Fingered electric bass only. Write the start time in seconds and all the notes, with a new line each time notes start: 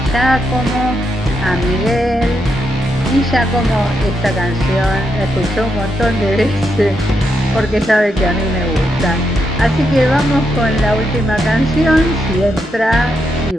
0.06 C1
0.65 G#1
1.26 C1
1.62 D#1
1.86 C1
2.23 F1
2.45 C1
3.04 F1
3.65 C1
4.01 A#1
4.61 C2
4.84 C1
5.44 G#1
6.03 G1
6.99 G#1
7.21 C1
7.57 C1
8.17 D#1
8.76 C1
8.98 F1
9.35 C1
9.59 D#1
9.96 C1
10.19 D1
10.78 C1
11.15 C1
11.38 D#1
11.97 C1
12.34 C1
12.93 D#1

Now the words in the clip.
Giacomo, a Miguel, y ya como esta canción la escuchó un montón de veces porque sabe que a mí me gusta. Así que vamos con la última canción, si entra y